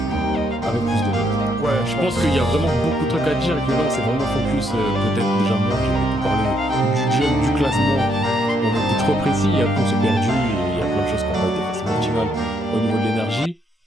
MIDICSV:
0, 0, Header, 1, 8, 480
1, 0, Start_track
1, 0, Key_signature, -3, "major"
1, 0, Tempo, 508475
1, 100, Time_signature, 3, 2, 24, 8
1, 5866, Key_signature, -2, "minor"
1, 9219, Tempo, 521739
1, 12615, End_track
2, 0, Start_track
2, 0, Title_t, "Violin"
2, 0, Program_c, 0, 40
2, 97, Note_on_c, 0, 79, 66
2, 343, Note_on_c, 0, 75, 62
2, 357, Note_off_c, 0, 79, 0
2, 464, Note_off_c, 0, 75, 0
2, 484, Note_on_c, 0, 77, 52
2, 528, Note_off_c, 0, 77, 0
2, 587, Note_on_c, 0, 79, 57
2, 663, Note_off_c, 0, 79, 0
2, 824, Note_on_c, 0, 80, 60
2, 965, Note_on_c, 0, 79, 59
2, 979, Note_off_c, 0, 80, 0
2, 1066, Note_off_c, 0, 79, 0
2, 1072, Note_on_c, 0, 77, 57
2, 1147, Note_off_c, 0, 77, 0
2, 1317, Note_on_c, 0, 75, 54
2, 1392, Note_off_c, 0, 75, 0
2, 1547, Note_on_c, 0, 74, 62
2, 1786, Note_off_c, 0, 74, 0
2, 1792, Note_on_c, 0, 77, 62
2, 2023, Note_off_c, 0, 77, 0
2, 2029, Note_on_c, 0, 72, 68
2, 2271, Note_on_c, 0, 74, 56
2, 2285, Note_off_c, 0, 72, 0
2, 2515, Note_on_c, 0, 75, 65
2, 2529, Note_off_c, 0, 74, 0
2, 2753, Note_on_c, 0, 70, 60
2, 2767, Note_off_c, 0, 75, 0
2, 2984, Note_on_c, 0, 75, 75
2, 2998, Note_off_c, 0, 70, 0
2, 3225, Note_off_c, 0, 75, 0
2, 3231, Note_on_c, 0, 72, 59
2, 3351, Note_off_c, 0, 72, 0
2, 3366, Note_on_c, 0, 74, 54
2, 3465, Note_off_c, 0, 74, 0
2, 3471, Note_on_c, 0, 75, 65
2, 3717, Note_on_c, 0, 77, 64
2, 3731, Note_off_c, 0, 75, 0
2, 3848, Note_on_c, 0, 75, 58
2, 3863, Note_off_c, 0, 77, 0
2, 3962, Note_off_c, 0, 75, 0
2, 3969, Note_on_c, 0, 74, 66
2, 4198, Note_on_c, 0, 72, 59
2, 4213, Note_off_c, 0, 74, 0
2, 4420, Note_off_c, 0, 72, 0
2, 4425, Note_on_c, 0, 71, 73
2, 4677, Note_on_c, 0, 74, 71
2, 4691, Note_off_c, 0, 71, 0
2, 4904, Note_off_c, 0, 74, 0
2, 4910, Note_on_c, 0, 71, 69
2, 5150, Note_on_c, 0, 74, 72
2, 5164, Note_off_c, 0, 71, 0
2, 5380, Note_on_c, 0, 75, 70
2, 5394, Note_off_c, 0, 74, 0
2, 5617, Note_on_c, 0, 70, 66
2, 5631, Note_off_c, 0, 75, 0
2, 5844, Note_off_c, 0, 70, 0
2, 5850, Note_on_c, 0, 79, 76
2, 6082, Note_on_c, 0, 75, 67
2, 6096, Note_off_c, 0, 79, 0
2, 6212, Note_off_c, 0, 75, 0
2, 6216, Note_on_c, 0, 77, 66
2, 6320, Note_off_c, 0, 77, 0
2, 6326, Note_on_c, 0, 79, 75
2, 6401, Note_off_c, 0, 79, 0
2, 6569, Note_on_c, 0, 81, 71
2, 6689, Note_off_c, 0, 81, 0
2, 6695, Note_on_c, 0, 79, 71
2, 6797, Note_off_c, 0, 79, 0
2, 6803, Note_on_c, 0, 78, 76
2, 6878, Note_off_c, 0, 78, 0
2, 7044, Note_on_c, 0, 79, 67
2, 7095, Note_off_c, 0, 79, 0
2, 7189, Note_on_c, 0, 81, 77
2, 7288, Note_on_c, 0, 82, 91
2, 7303, Note_off_c, 0, 81, 0
2, 7531, Note_off_c, 0, 82, 0
2, 7537, Note_on_c, 0, 79, 73
2, 7655, Note_off_c, 0, 79, 0
2, 7660, Note_on_c, 0, 81, 72
2, 7762, Note_on_c, 0, 82, 83
2, 7776, Note_off_c, 0, 81, 0
2, 8008, Note_off_c, 0, 82, 0
2, 8014, Note_on_c, 0, 84, 74
2, 8063, Note_off_c, 0, 84, 0
2, 8144, Note_on_c, 0, 82, 75
2, 8254, Note_off_c, 0, 82, 0
2, 8260, Note_on_c, 0, 81, 76
2, 8487, Note_on_c, 0, 79, 75
2, 8502, Note_off_c, 0, 81, 0
2, 8623, Note_on_c, 0, 75, 68
2, 8637, Note_off_c, 0, 79, 0
2, 8731, Note_off_c, 0, 75, 0
2, 8737, Note_on_c, 0, 79, 76
2, 8812, Note_off_c, 0, 79, 0
2, 8987, Note_on_c, 0, 75, 69
2, 9114, Note_on_c, 0, 77, 57
2, 9128, Note_off_c, 0, 75, 0
2, 9221, Note_on_c, 0, 79, 69
2, 9235, Note_off_c, 0, 77, 0
2, 9453, Note_off_c, 0, 79, 0
2, 9459, Note_on_c, 0, 81, 73
2, 9587, Note_on_c, 0, 79, 64
2, 9601, Note_off_c, 0, 81, 0
2, 9701, Note_on_c, 0, 77, 65
2, 9715, Note_off_c, 0, 79, 0
2, 9940, Note_off_c, 0, 77, 0
2, 9945, Note_on_c, 0, 75, 65
2, 10179, Note_off_c, 0, 75, 0
2, 10184, Note_on_c, 0, 75, 72
2, 10671, Note_on_c, 0, 74, 59
2, 10684, Note_off_c, 0, 75, 0
2, 11152, Note_off_c, 0, 74, 0
2, 11627, Note_on_c, 0, 70, 63
2, 11850, Note_off_c, 0, 70, 0
2, 11859, Note_on_c, 0, 74, 58
2, 12101, Note_on_c, 0, 79, 68
2, 12115, Note_off_c, 0, 74, 0
2, 12460, Note_off_c, 0, 79, 0
2, 12473, Note_on_c, 0, 77, 59
2, 12601, Note_off_c, 0, 77, 0
2, 12615, End_track
3, 0, Start_track
3, 0, Title_t, "Violin section"
3, 0, Program_c, 1, 48
3, 98, Note_on_c, 1, 72, 43
3, 1512, Note_off_c, 1, 72, 0
3, 1552, Note_on_c, 1, 70, 43
3, 2515, Note_off_c, 1, 70, 0
3, 2520, Note_on_c, 1, 67, 42
3, 2990, Note_off_c, 1, 67, 0
3, 3001, Note_on_c, 1, 67, 40
3, 3463, Note_off_c, 1, 67, 0
3, 3474, Note_on_c, 1, 67, 47
3, 3946, Note_off_c, 1, 67, 0
3, 3956, Note_on_c, 1, 65, 55
3, 5381, Note_on_c, 1, 67, 53
3, 5386, Note_off_c, 1, 65, 0
3, 5863, Note_off_c, 1, 67, 0
3, 5867, Note_on_c, 1, 69, 49
3, 6806, Note_off_c, 1, 69, 0
3, 6818, Note_on_c, 1, 69, 48
3, 7287, Note_off_c, 1, 69, 0
3, 7296, Note_on_c, 1, 67, 51
3, 7760, Note_off_c, 1, 67, 0
3, 7771, Note_on_c, 1, 67, 52
3, 8246, Note_off_c, 1, 67, 0
3, 8259, Note_on_c, 1, 72, 53
3, 8734, Note_on_c, 1, 70, 44
3, 8739, Note_off_c, 1, 72, 0
3, 9218, Note_off_c, 1, 70, 0
3, 9225, Note_on_c, 1, 67, 51
3, 9699, Note_off_c, 1, 67, 0
3, 9702, Note_on_c, 1, 69, 45
3, 10158, Note_off_c, 1, 69, 0
3, 10169, Note_on_c, 1, 69, 44
3, 11414, Note_off_c, 1, 69, 0
3, 11629, Note_on_c, 1, 67, 42
3, 12543, Note_off_c, 1, 67, 0
3, 12579, Note_on_c, 1, 69, 46
3, 12615, Note_off_c, 1, 69, 0
3, 12615, End_track
4, 0, Start_track
4, 0, Title_t, "Violin section"
4, 0, Program_c, 2, 48
4, 87, Note_on_c, 2, 63, 40
4, 543, Note_off_c, 2, 63, 0
4, 575, Note_on_c, 2, 63, 40
4, 1052, Note_off_c, 2, 63, 0
4, 1062, Note_on_c, 2, 67, 47
4, 1549, Note_off_c, 2, 67, 0
4, 1552, Note_on_c, 2, 65, 38
4, 2025, Note_off_c, 2, 65, 0
4, 2034, Note_on_c, 2, 68, 44
4, 2511, Note_on_c, 2, 67, 47
4, 2515, Note_off_c, 2, 68, 0
4, 4425, Note_off_c, 2, 67, 0
4, 4436, Note_on_c, 2, 67, 49
4, 5838, Note_off_c, 2, 67, 0
4, 5865, Note_on_c, 2, 63, 55
4, 7269, Note_off_c, 2, 63, 0
4, 7297, Note_on_c, 2, 62, 53
4, 7768, Note_off_c, 2, 62, 0
4, 7786, Note_on_c, 2, 62, 49
4, 8254, Note_off_c, 2, 62, 0
4, 8259, Note_on_c, 2, 63, 54
4, 8731, Note_on_c, 2, 67, 49
4, 8739, Note_off_c, 2, 63, 0
4, 9210, Note_on_c, 2, 62, 46
4, 9216, Note_off_c, 2, 67, 0
4, 9684, Note_on_c, 2, 65, 47
4, 9692, Note_off_c, 2, 62, 0
4, 10174, Note_off_c, 2, 65, 0
4, 10177, Note_on_c, 2, 66, 40
4, 10617, Note_off_c, 2, 66, 0
4, 10659, Note_on_c, 2, 69, 50
4, 10732, Note_off_c, 2, 69, 0
4, 10901, Note_on_c, 2, 66, 42
4, 11023, Note_off_c, 2, 66, 0
4, 11032, Note_on_c, 2, 67, 53
4, 11080, Note_off_c, 2, 67, 0
4, 11143, Note_on_c, 2, 69, 51
4, 11384, Note_off_c, 2, 69, 0
4, 11384, Note_on_c, 2, 70, 58
4, 11506, Note_off_c, 2, 70, 0
4, 11510, Note_on_c, 2, 69, 42
4, 11558, Note_off_c, 2, 69, 0
4, 11619, Note_on_c, 2, 62, 39
4, 12615, Note_off_c, 2, 62, 0
4, 12615, End_track
5, 0, Start_track
5, 0, Title_t, "Harpsichord"
5, 0, Program_c, 3, 6
5, 0, Note_on_c, 3, 67, 53
5, 104, Note_off_c, 3, 67, 0
5, 107, Note_on_c, 3, 39, 35
5, 550, Note_off_c, 3, 39, 0
5, 587, Note_on_c, 3, 43, 35
5, 590, Note_on_c, 3, 58, 28
5, 591, Note_on_c, 3, 63, 28
5, 595, Note_on_c, 3, 67, 31
5, 936, Note_off_c, 3, 58, 0
5, 936, Note_off_c, 3, 63, 0
5, 939, Note_off_c, 3, 67, 0
5, 1031, Note_off_c, 3, 43, 0
5, 1070, Note_on_c, 3, 44, 35
5, 1071, Note_on_c, 3, 58, 31
5, 1074, Note_on_c, 3, 63, 30
5, 1078, Note_on_c, 3, 67, 31
5, 1418, Note_off_c, 3, 58, 0
5, 1420, Note_off_c, 3, 63, 0
5, 1423, Note_off_c, 3, 67, 0
5, 1515, Note_off_c, 3, 44, 0
5, 1551, Note_on_c, 3, 46, 40
5, 1996, Note_off_c, 3, 46, 0
5, 2037, Note_on_c, 3, 58, 29
5, 2039, Note_on_c, 3, 41, 35
5, 2039, Note_on_c, 3, 65, 27
5, 2045, Note_on_c, 3, 68, 29
5, 2382, Note_off_c, 3, 58, 0
5, 2383, Note_off_c, 3, 65, 0
5, 2387, Note_off_c, 3, 68, 0
5, 2479, Note_off_c, 3, 41, 0
5, 2523, Note_on_c, 3, 51, 40
5, 2523, Note_on_c, 3, 58, 33
5, 2531, Note_on_c, 3, 63, 33
5, 2536, Note_on_c, 3, 67, 31
5, 2960, Note_off_c, 3, 51, 0
5, 2960, Note_off_c, 3, 58, 0
5, 2964, Note_off_c, 3, 63, 0
5, 2967, Note_off_c, 3, 67, 0
5, 3003, Note_on_c, 3, 48, 43
5, 3442, Note_off_c, 3, 48, 0
5, 3481, Note_on_c, 3, 60, 30
5, 3482, Note_on_c, 3, 46, 41
5, 3483, Note_on_c, 3, 63, 31
5, 3487, Note_on_c, 3, 67, 34
5, 3825, Note_off_c, 3, 60, 0
5, 3827, Note_off_c, 3, 63, 0
5, 3829, Note_off_c, 3, 67, 0
5, 3922, Note_off_c, 3, 46, 0
5, 3960, Note_on_c, 3, 44, 43
5, 3963, Note_on_c, 3, 60, 35
5, 3965, Note_on_c, 3, 63, 32
5, 3971, Note_on_c, 3, 67, 35
5, 4304, Note_off_c, 3, 60, 0
5, 4305, Note_off_c, 3, 63, 0
5, 4309, Note_off_c, 3, 67, 0
5, 4397, Note_off_c, 3, 44, 0
5, 4440, Note_on_c, 3, 43, 47
5, 4875, Note_off_c, 3, 43, 0
5, 4908, Note_on_c, 3, 55, 40
5, 4909, Note_on_c, 3, 62, 35
5, 4910, Note_on_c, 3, 65, 33
5, 4916, Note_on_c, 3, 67, 37
5, 5253, Note_off_c, 3, 62, 0
5, 5253, Note_off_c, 3, 65, 0
5, 5257, Note_off_c, 3, 67, 0
5, 5348, Note_off_c, 3, 55, 0
5, 5387, Note_on_c, 3, 60, 37
5, 5388, Note_on_c, 3, 48, 44
5, 5393, Note_on_c, 3, 63, 37
5, 5399, Note_on_c, 3, 67, 35
5, 5828, Note_off_c, 3, 48, 0
5, 5828, Note_off_c, 3, 60, 0
5, 5831, Note_off_c, 3, 63, 0
5, 5834, Note_off_c, 3, 67, 0
5, 5870, Note_on_c, 3, 48, 46
5, 6306, Note_off_c, 3, 48, 0
5, 6348, Note_on_c, 3, 60, 44
5, 6348, Note_on_c, 3, 63, 32
5, 6352, Note_on_c, 3, 69, 38
5, 6690, Note_off_c, 3, 63, 0
5, 6692, Note_off_c, 3, 69, 0
5, 6785, Note_off_c, 3, 60, 0
5, 6820, Note_on_c, 3, 50, 45
5, 6822, Note_on_c, 3, 60, 37
5, 6827, Note_on_c, 3, 62, 36
5, 6833, Note_on_c, 3, 69, 35
5, 7260, Note_off_c, 3, 50, 0
5, 7261, Note_off_c, 3, 60, 0
5, 7264, Note_off_c, 3, 62, 0
5, 7266, Note_off_c, 3, 69, 0
5, 7305, Note_on_c, 3, 43, 51
5, 7744, Note_off_c, 3, 43, 0
5, 7779, Note_on_c, 3, 58, 36
5, 7781, Note_on_c, 3, 46, 42
5, 7785, Note_on_c, 3, 62, 34
5, 7788, Note_on_c, 3, 67, 38
5, 8125, Note_off_c, 3, 58, 0
5, 8129, Note_off_c, 3, 62, 0
5, 8131, Note_off_c, 3, 67, 0
5, 8223, Note_off_c, 3, 46, 0
5, 8264, Note_on_c, 3, 43, 46
5, 8264, Note_on_c, 3, 60, 39
5, 8271, Note_on_c, 3, 63, 39
5, 8275, Note_on_c, 3, 67, 35
5, 8703, Note_off_c, 3, 43, 0
5, 8704, Note_off_c, 3, 60, 0
5, 8707, Note_off_c, 3, 63, 0
5, 8709, Note_off_c, 3, 67, 0
5, 8741, Note_on_c, 3, 43, 45
5, 9184, Note_off_c, 3, 43, 0
5, 9218, Note_on_c, 3, 55, 39
5, 9218, Note_on_c, 3, 58, 34
5, 9223, Note_on_c, 3, 62, 34
5, 9228, Note_on_c, 3, 67, 35
5, 9562, Note_off_c, 3, 58, 0
5, 9565, Note_off_c, 3, 62, 0
5, 9568, Note_off_c, 3, 67, 0
5, 9659, Note_off_c, 3, 55, 0
5, 9695, Note_on_c, 3, 48, 41
5, 9695, Note_on_c, 3, 57, 32
5, 9701, Note_on_c, 3, 63, 35
5, 9705, Note_on_c, 3, 69, 30
5, 10143, Note_off_c, 3, 48, 0
5, 10143, Note_off_c, 3, 57, 0
5, 10146, Note_off_c, 3, 63, 0
5, 10148, Note_off_c, 3, 69, 0
5, 10185, Note_on_c, 3, 50, 41
5, 10632, Note_off_c, 3, 50, 0
5, 10666, Note_on_c, 3, 57, 30
5, 10667, Note_on_c, 3, 54, 39
5, 10671, Note_on_c, 3, 66, 28
5, 10673, Note_on_c, 3, 69, 33
5, 11014, Note_off_c, 3, 57, 0
5, 11017, Note_off_c, 3, 66, 0
5, 11019, Note_off_c, 3, 69, 0
5, 11113, Note_off_c, 3, 54, 0
5, 11150, Note_on_c, 3, 51, 37
5, 11150, Note_on_c, 3, 57, 33
5, 11156, Note_on_c, 3, 66, 33
5, 11159, Note_on_c, 3, 69, 34
5, 11497, Note_off_c, 3, 57, 0
5, 11501, Note_off_c, 3, 66, 0
5, 11503, Note_off_c, 3, 69, 0
5, 11590, Note_on_c, 3, 58, 36
5, 11595, Note_off_c, 3, 51, 0
5, 11604, Note_on_c, 3, 62, 33
5, 11618, Note_on_c, 3, 67, 32
5, 11631, Note_on_c, 3, 43, 36
5, 12531, Note_off_c, 3, 58, 0
5, 12538, Note_off_c, 3, 62, 0
5, 12543, Note_off_c, 3, 43, 0
5, 12544, Note_on_c, 3, 60, 35
5, 12545, Note_off_c, 3, 67, 0
5, 12558, Note_on_c, 3, 62, 31
5, 12572, Note_on_c, 3, 69, 34
5, 12585, Note_on_c, 3, 42, 40
5, 12615, Note_off_c, 3, 42, 0
5, 12615, Note_off_c, 3, 60, 0
5, 12615, Note_off_c, 3, 62, 0
5, 12615, Note_off_c, 3, 69, 0
5, 12615, End_track
6, 0, Start_track
6, 0, Title_t, "Viola section"
6, 0, Program_c, 4, 48
6, 100, Note_on_c, 4, 55, 39
6, 550, Note_off_c, 4, 55, 0
6, 582, Note_on_c, 4, 58, 39
6, 1531, Note_off_c, 4, 58, 0
6, 1553, Note_on_c, 4, 58, 42
6, 2025, Note_off_c, 4, 58, 0
6, 2031, Note_on_c, 4, 56, 36
6, 2513, Note_off_c, 4, 56, 0
6, 2516, Note_on_c, 4, 58, 46
6, 2985, Note_off_c, 4, 58, 0
6, 2992, Note_on_c, 4, 60, 46
6, 4403, Note_off_c, 4, 60, 0
6, 4435, Note_on_c, 4, 62, 49
6, 4898, Note_off_c, 4, 62, 0
6, 4910, Note_on_c, 4, 62, 44
6, 5377, Note_off_c, 4, 62, 0
6, 5391, Note_on_c, 4, 60, 55
6, 6344, Note_off_c, 4, 60, 0
6, 6344, Note_on_c, 4, 55, 49
6, 6817, Note_on_c, 4, 57, 53
6, 6821, Note_off_c, 4, 55, 0
6, 7287, Note_off_c, 4, 57, 0
6, 7300, Note_on_c, 4, 58, 54
6, 8256, Note_on_c, 4, 60, 54
6, 8261, Note_off_c, 4, 58, 0
6, 8737, Note_off_c, 4, 60, 0
6, 8738, Note_on_c, 4, 62, 49
6, 9218, Note_on_c, 4, 58, 45
6, 9220, Note_off_c, 4, 62, 0
6, 9696, Note_off_c, 4, 58, 0
6, 9696, Note_on_c, 4, 57, 45
6, 10180, Note_off_c, 4, 57, 0
6, 10180, Note_on_c, 4, 54, 48
6, 11420, Note_off_c, 4, 54, 0
6, 11629, Note_on_c, 4, 58, 46
6, 12543, Note_off_c, 4, 58, 0
6, 12581, Note_on_c, 4, 60, 41
6, 12615, Note_off_c, 4, 60, 0
6, 12615, End_track
7, 0, Start_track
7, 0, Title_t, "Cello section"
7, 0, Program_c, 5, 48
7, 98, Note_on_c, 5, 39, 50
7, 549, Note_off_c, 5, 39, 0
7, 583, Note_on_c, 5, 43, 43
7, 1065, Note_on_c, 5, 44, 47
7, 1066, Note_off_c, 5, 43, 0
7, 1541, Note_off_c, 5, 44, 0
7, 1546, Note_on_c, 5, 46, 48
7, 2022, Note_off_c, 5, 46, 0
7, 2032, Note_on_c, 5, 41, 46
7, 2504, Note_off_c, 5, 41, 0
7, 2513, Note_on_c, 5, 51, 49
7, 2993, Note_off_c, 5, 51, 0
7, 2994, Note_on_c, 5, 48, 43
7, 3466, Note_off_c, 5, 48, 0
7, 3478, Note_on_c, 5, 46, 46
7, 3948, Note_off_c, 5, 46, 0
7, 3959, Note_on_c, 5, 44, 57
7, 4425, Note_off_c, 5, 44, 0
7, 4435, Note_on_c, 5, 43, 50
7, 4901, Note_off_c, 5, 43, 0
7, 4907, Note_on_c, 5, 55, 50
7, 5376, Note_off_c, 5, 55, 0
7, 5382, Note_on_c, 5, 48, 63
7, 5854, Note_off_c, 5, 48, 0
7, 5865, Note_on_c, 5, 48, 57
7, 6332, Note_off_c, 5, 48, 0
7, 6336, Note_on_c, 5, 60, 56
7, 6807, Note_off_c, 5, 60, 0
7, 6815, Note_on_c, 5, 50, 60
7, 7285, Note_off_c, 5, 50, 0
7, 7299, Note_on_c, 5, 43, 56
7, 7770, Note_off_c, 5, 43, 0
7, 7777, Note_on_c, 5, 46, 55
7, 8249, Note_off_c, 5, 46, 0
7, 8256, Note_on_c, 5, 43, 62
7, 8719, Note_off_c, 5, 43, 0
7, 8731, Note_on_c, 5, 43, 55
7, 9207, Note_off_c, 5, 43, 0
7, 9216, Note_on_c, 5, 55, 53
7, 9685, Note_off_c, 5, 55, 0
7, 9689, Note_on_c, 5, 48, 54
7, 10167, Note_off_c, 5, 48, 0
7, 10174, Note_on_c, 5, 50, 51
7, 10660, Note_on_c, 5, 54, 45
7, 10664, Note_off_c, 5, 50, 0
7, 11147, Note_off_c, 5, 54, 0
7, 11147, Note_on_c, 5, 51, 46
7, 11621, Note_off_c, 5, 51, 0
7, 11631, Note_on_c, 5, 43, 45
7, 12544, Note_off_c, 5, 43, 0
7, 12581, Note_on_c, 5, 42, 50
7, 12615, Note_off_c, 5, 42, 0
7, 12615, End_track
8, 0, Start_track
8, 0, Title_t, "Double bass section"
8, 0, Program_c, 6, 48
8, 100, Note_on_c, 6, 39, 52
8, 550, Note_off_c, 6, 39, 0
8, 585, Note_on_c, 6, 31, 43
8, 1067, Note_off_c, 6, 31, 0
8, 1069, Note_on_c, 6, 32, 48
8, 1543, Note_off_c, 6, 32, 0
8, 1552, Note_on_c, 6, 34, 49
8, 2025, Note_off_c, 6, 34, 0
8, 2038, Note_on_c, 6, 29, 51
8, 2507, Note_off_c, 6, 29, 0
8, 2519, Note_on_c, 6, 39, 51
8, 2996, Note_off_c, 6, 39, 0
8, 2996, Note_on_c, 6, 36, 55
8, 3467, Note_off_c, 6, 36, 0
8, 3473, Note_on_c, 6, 34, 50
8, 3945, Note_off_c, 6, 34, 0
8, 3954, Note_on_c, 6, 32, 56
8, 4423, Note_off_c, 6, 32, 0
8, 4430, Note_on_c, 6, 31, 58
8, 4898, Note_off_c, 6, 31, 0
8, 4906, Note_on_c, 6, 43, 54
8, 5375, Note_off_c, 6, 43, 0
8, 5388, Note_on_c, 6, 36, 62
8, 5856, Note_off_c, 6, 36, 0
8, 5867, Note_on_c, 6, 36, 63
8, 6333, Note_off_c, 6, 36, 0
8, 6344, Note_on_c, 6, 48, 58
8, 6811, Note_off_c, 6, 48, 0
8, 6822, Note_on_c, 6, 38, 55
8, 7289, Note_off_c, 6, 38, 0
8, 7300, Note_on_c, 6, 31, 59
8, 7770, Note_off_c, 6, 31, 0
8, 7782, Note_on_c, 6, 34, 56
8, 8252, Note_off_c, 6, 34, 0
8, 8260, Note_on_c, 6, 31, 60
8, 8733, Note_off_c, 6, 31, 0
8, 8744, Note_on_c, 6, 31, 57
8, 9213, Note_off_c, 6, 31, 0
8, 9224, Note_on_c, 6, 43, 53
8, 9689, Note_off_c, 6, 43, 0
8, 9698, Note_on_c, 6, 36, 48
8, 10172, Note_off_c, 6, 36, 0
8, 10182, Note_on_c, 6, 38, 53
8, 10668, Note_off_c, 6, 38, 0
8, 10671, Note_on_c, 6, 42, 47
8, 11152, Note_off_c, 6, 42, 0
8, 11152, Note_on_c, 6, 39, 47
8, 11624, Note_off_c, 6, 39, 0
8, 12615, End_track
0, 0, End_of_file